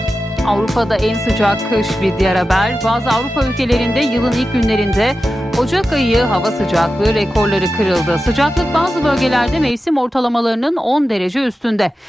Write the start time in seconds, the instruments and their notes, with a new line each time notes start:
Already playing: upright piano A2 A3 C4 E4 C5, violin section E5
0.08 fretless electric bass A1, kick, closed hi-hat
0.38 fretless electric bass C2, upright piano A3 C4 E4 A4, kick, closed hi-hat
0.69 fretless electric bass A1, snare, clap, closed hi-hat
0.99 fretless electric bass A1, violin section E5, kick, closed hi-hat
1.14 closed hi-hat
1.29 fretless electric bass A1, upright piano A2 A3 C#4 E4 A4, kick, closed hi-hat
1.59 upright piano A3 C#4 E4 A4, closed hi-hat
1.75 fretless electric bass A1, upright piano A3 C#4 E4 A4
1.90 fretless electric bass A1, snare, clap, closed hi-hat
2.20 fretless electric bass A1, violin section G5, kick, closed hi-hat
2.35 snare
2.50 fretless electric bass A1, violin section F5, kick, closed hi-hat
2.81 fretless electric bass C#2, closed hi-hat
2.99 violin section E5
3.11 fretless electric bass A1, snare, clap, closed hi-hat
3.41 fretless electric bass A1, violin section D5, kick, closed hi-hat
3.57 closed hi-hat
3.72 fretless electric bass A1, upright piano A2 A3 C#4 E4 A4, violin section E5, kick, closed hi-hat
4.02 closed hi-hat
4.17 fretless electric bass A1, upright piano A3 C#4 E4 A4
4.32 fretless electric bass A1, violin section G5, snare, clap, closed hi-hat
4.63 fretless electric bass A1, kick, closed hi-hat
4.93 fretless electric bass A1, kick, closed hi-hat
5.09 closed hi-hat
5.23 fretless electric bass C#2, upright piano A3 C#4 E4 A4, kick, closed hi-hat
5.54 fretless electric bass A1, snare, clap, closed hi-hat
5.84 fretless electric bass A1, violin section F5, kick, open hi-hat
5.99 closed hi-hat
6.14 fretless electric bass D2, upright piano D3 C4 D4 F4 A4, violin section A4 A5, kick, closed hi-hat
6.44 upright piano C4 D4 F4 A4, closed hi-hat
6.59 fretless electric bass D2, upright piano C4 D4 F4 A4
6.75 fretless electric bass D2, snare, clap, closed hi-hat
7.05 fretless electric bass D2, violin section A5, kick, closed hi-hat
7.35 fretless electric bass D2, violin section A5, kick, closed hi-hat
7.65 fretless electric bass F2, closed hi-hat
7.96 fretless electric bass D2, violin section G5, snare, clap, closed hi-hat
8.26 fretless electric bass D2, violin section F5, kick, closed hi-hat
8.57 fretless electric bass D2, upright piano D3 C4 D4 F4 A4, kick, closed hi-hat
8.87 closed hi-hat
9.02 fretless electric bass D2, upright piano C4 D4 F4 A4
9.17 fretless electric bass D2, snare, clap, closed hi-hat
9.48 fretless electric bass D2, kick, closed hi-hat